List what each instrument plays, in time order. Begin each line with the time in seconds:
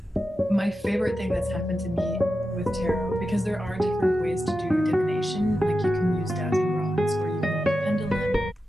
0.16 ambient pad D#2 A#2 F#3, nylon-string guitar D#5
0.39 nylon-string guitar C#5
0.84 nylon-string guitar B4
1.07 nylon-string guitar A#4
1.30 nylon-string guitar C#5
1.98 nylon-string guitar D#5
2.20 nylon-string guitar C#5
2.66 nylon-string guitar B4
2.89 nylon-string guitar A#4
3.11 nylon-string guitar A#4
3.80 ambient pad G#2 D#3 B3, nylon-string guitar G#4
4.02 nylon-string guitar F#4
4.48 nylon-string guitar F4
4.70 nylon-string guitar D#4
4.93 nylon-string guitar F#4
5.61 nylon-string guitar G#4
5.84 nylon-string guitar F#4
6.30 nylon-string guitar F4
6.52 nylon-string guitar F#4
6.98 nylon-string guitar G#4
7.43 ambient pad D#2 A#2 F#3, nylon-string guitar D#5
7.66 nylon-string guitar C#5
8.11 nylon-string guitar B4
8.34 nylon-string guitar A#4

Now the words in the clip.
my favorite thing that's happened to me with tarot because there are different ways to do divination. Like you can use dowsing rods, or you can use a pendulum,